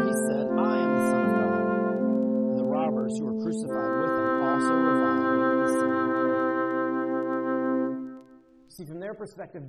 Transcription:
Already playing: bassoon C3, french horn A3, oboe G4
0.48 clarinet A3, french horn C4, oboe F4
1.23 clarinet G3, french horn A3
2.00 clarinet A3, french horn C4
2.85 french horn A3
3.65 bassoon C3, oboe C4, french horn C4, clarinet E4

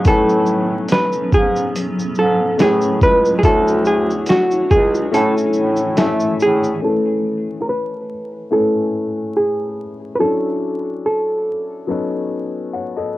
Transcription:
Already playing: ambient pad F#3
0.05 bass clarinet A2, upright piano A3 C#4 E4 B4 G#5, ambient pad B3 C#4, hollow-body jazz guitar A4, kick, closed hi-hat, shaker
0.29 shaker
0.46 shaker
0.88 hollow-body jazz guitar B4, snare, closed hi-hat, shaker
1.13 shaker
1.33 bass clarinet G#2, hollow-body jazz guitar G#4, kick, shaker
1.56 shaker
1.76 closed hi-hat, shaker
1.99 bass clarinet G#2, shaker
2.15 bass clarinet G#2, hollow-body jazz guitar A4, shaker
2.58 bass clarinet A2, upright piano A3 C#4 E4 G#4 B4, hollow-body jazz guitar G#4, snare, closed hi-hat, shaker
2.81 shaker
3.02 bass clarinet C#2, hollow-body jazz guitar B4, kick, shaker
3.25 shaker
3.39 upright piano A3, hollow-body jazz guitar G#4
3.43 bass clarinet D2, upright piano D4 E4 F#4 C#5, ambient pad D4 E4 F#4 C#5, hollow-body jazz guitar A4, kick, closed hi-hat, shaker
3.68 shaker
3.85 hollow-body jazz guitar G#4, shaker
4.10 shaker
4.26 hollow-body jazz guitar F#4, snare, closed hi-hat, shaker
4.51 shaker
4.71 bass clarinet C#2, hollow-body jazz guitar G#4, kick, shaker
4.95 shaker
5.11 bass clarinet A2, ambient pad E3 A3, upright piano A3 C#4 E4 C#5 G#5, hollow-body jazz guitar A4, closed hi-hat, shaker
5.37 bass clarinet A2, shaker
5.53 bass clarinet A2, shaker
5.76 shaker
5.97 upright piano A3 C#4 E4 D5 G#5, bass clarinet A3, snare, closed hi-hat, shaker
6.07 upright piano E5
6.20 shaker
6.40 bass clarinet A2, hollow-body jazz guitar G#4, shaker
6.64 shaker
6.82 upright piano A3 C#4 E4 B4 G#5, hollow-body jazz guitar A4
7.62 hollow-body jazz guitar A#4
7.69 hollow-body jazz guitar B4
8.51 upright piano A3 C#4 E4 B4 G#5, hollow-body jazz guitar A4
9.37 hollow-body jazz guitar G#4
10.15 upright piano F#3, hollow-body jazz guitar B4
10.20 upright piano C#4 D4 E4 A4, hollow-body jazz guitar A4
11.06 hollow-body jazz guitar A4
11.87 upright piano F#3 B3 C#4 D#4 A4
12.73 upright piano C#5 F#5
12.96 upright piano A4 D#5

